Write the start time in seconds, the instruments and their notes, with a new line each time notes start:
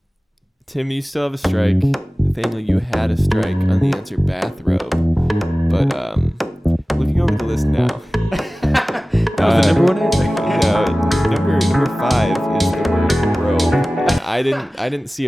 1.44 fingered electric bass F#2, kick
1.83 fingered electric bass C#3
1.94 kick
2.19 fingered electric bass F#1
2.44 kick
2.69 fingered electric bass F#2
2.82 muted fingered electric bass stroke
2.93 fingered electric bass E2, kick
3.18 fingered electric bass F#1
3.31 fingered electric bass A2, cross-stick
3.43 fingered electric bass F#2, kick
3.81 fingered electric bass C#3
3.93 kick
4.17 fingered electric bass F#1
4.42 kick
4.67 fingered electric bass F#2
4.80 muted fingered electric bass stroke, kick
4.92 fingered electric bass E2, kick
5.16 fingered electric bass E1
5.30 fingered electric bass G#2, cross-stick
5.41 fingered electric bass E2, kick
5.79 fingered electric bass C#3
5.91 kick
6.16 fingered electric bass E1
6.40 kick
6.65 fingered electric bass E2
6.79 muted fingered electric bass stroke
6.90 fingered electric bass D2, kick
7.15 fingered electric bass E1
7.28 fingered electric bass G#2, cross-stick
7.40 fingered electric bass D2, kick
7.78 fingered electric bass B2
7.89 kick
8.14 fingered electric bass A1, cross-stick
8.39 kick
8.63 fingered electric bass D2
8.77 kick
8.88 kick
9.13 fingered electric bass A1
9.27 cross-stick
9.37 fingered electric bass F#2, clean electric guitar E3 A3 C#4 G#4, violin section A3 E4 G#5, kick
9.63 open hi-hat
9.76 fingered electric bass C#3, clav A3 C#4 E4 G#4, clean electric guitar A3 C#4
9.87 clean electric guitar E3 A3 C#4 G#4, kick
10.00 clav A3 C#4 E4 G#4
10.12 fingered electric bass F#1, clean electric guitar E3 A3 C#4 G#4, open hi-hat
10.36 clean electric guitar E3 C#4 G#4, clav A3 C#4 E4 G#4, kick
10.61 fingered electric bass F#2, clean electric guitar E3 A3 C#4 G#4, open hi-hat
10.75 clav A3 C#4 E4 G#4, muted fingered electric bass stroke
10.86 fingered electric bass E2, clean electric guitar E3 A3 C#4 G#4, kick
11.11 fingered electric bass F#1, clean electric guitar E3 A3 G#4, clav A3 C#4 E4 G#4, open hi-hat
11.24 fingered electric bass A2, clean electric guitar A3 C#4 G#4, cross-stick
11.36 fingered electric bass F#2, clean electric guitar E3 A3 C#4 G#4, kick
11.61 open hi-hat
11.74 fingered electric bass C#3, clav A3 C#4 E4 G#4, clean electric guitar A3 C#4 G#4
11.85 clean electric guitar E3 A3 C#4 G#4, kick
11.98 clav A3 C#4 E4 G#4, clean electric guitar A3 C#4 G#4
12.10 fingered electric bass F#1, clean electric guitar E3 A3 C#4 G#4, open hi-hat
12.35 clean electric guitar E3 A3 C#4 G#4, clav A3 C#4 E4 G#4, kick
12.59 fingered electric bass F#2, clean electric guitar E3 A3 C#4 G#4, open hi-hat
12.73 clav A3 C#4 E4 G#4, muted fingered electric bass stroke, kick
12.85 fingered electric bass E2, clean electric guitar E3 A3 C#4 G#4, kick
13.09 fingered electric bass E1, clean electric guitar E3 B3 D4 G#4, clav G#3 B3 D4 F#4, violin section D5, open hi-hat
13.22 fingered electric bass G#2, clean electric guitar B3 D4 G#4, cross-stick
13.34 fingered electric bass E2, clean electric guitar E3 B3 D4 G#4, kick
13.60 open hi-hat
13.72 fingered electric bass C#3, clav G#3 B3 D4 F#4, clean electric guitar B3 D4 G#4
13.84 clean electric guitar E3 B3 D4 G#4, kick
13.97 clav G#3 B3 D4 F#4, clean electric guitar B3 D4 G#4
14.08 fingered electric bass E1, clean electric guitar E3 B3 D4 G#4, open hi-hat